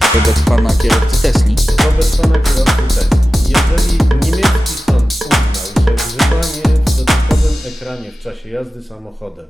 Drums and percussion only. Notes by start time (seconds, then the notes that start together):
0.03 clap, open hi-hat, ride, tambourine
0.14 closed hi-hat
0.25 cross-stick, open hi-hat, ride, tambourine
0.36 closed hi-hat, tambourine
0.47 kick, closed hi-hat, tambourine
0.58 cross-stick
0.69 kick, open hi-hat, tambourine
0.80 cross-stick, closed hi-hat, tambourine
0.91 kick, clap, closed hi-hat, tambourine
1.02 cross-stick
1.13 open hi-hat, tambourine
1.24 closed hi-hat, tambourine
1.35 kick, closed hi-hat, tambourine
1.46 closed hi-hat
1.57 open hi-hat, tambourine
1.68 cross-stick, closed hi-hat, tambourine
1.79 kick, clap, closed hi-hat, tambourine
1.90 closed hi-hat
2.01 open hi-hat, tambourine
2.12 closed hi-hat, tambourine
2.23 kick, closed hi-hat, tambourine
2.34 cross-stick
2.46 clap, open hi-hat, tambourine
2.57 closed hi-hat, tambourine
2.68 kick, clap, closed hi-hat, tambourine
2.79 cross-stick
2.90 open hi-hat, tambourine
3.01 closed hi-hat, tambourine
3.12 kick, closed hi-hat, tambourine
3.23 closed hi-hat
3.34 kick, open hi-hat, tambourine
3.45 closed hi-hat, tambourine
3.56 kick, clap, closed hi-hat, tambourine
3.67 closed hi-hat
3.78 cross-stick, open hi-hat, tambourine
3.89 closed hi-hat, tambourine
4.00 kick, closed hi-hat, tambourine
4.11 cross-stick
4.22 kick, open hi-hat, tambourine
4.33 cross-stick, closed hi-hat, tambourine
4.44 kick, clap, closed hi-hat, tambourine
4.55 cross-stick
4.66 open hi-hat, tambourine
4.77 closed hi-hat, tambourine
4.88 kick, closed hi-hat, tambourine
4.99 closed hi-hat
5.10 open hi-hat, tambourine
5.21 cross-stick, closed hi-hat, tambourine
5.32 kick, clap, closed hi-hat, tambourine
5.43 closed hi-hat
5.54 open hi-hat, tambourine
5.65 closed hi-hat, tambourine
5.76 kick, closed hi-hat, tambourine
5.87 cross-stick
5.98 clap, open hi-hat, tambourine
6.09 closed hi-hat, tambourine
6.20 kick, clap, closed hi-hat, tambourine
6.32 cross-stick
6.43 open hi-hat, tambourine
6.54 closed hi-hat, tambourine
6.65 kick, closed hi-hat, tambourine
6.76 closed hi-hat
6.87 kick, open hi-hat, tambourine
6.98 closed hi-hat, tambourine
7.09 kick, clap, closed hi-hat, tambourine
7.20 closed hi-hat
7.31 kick, crash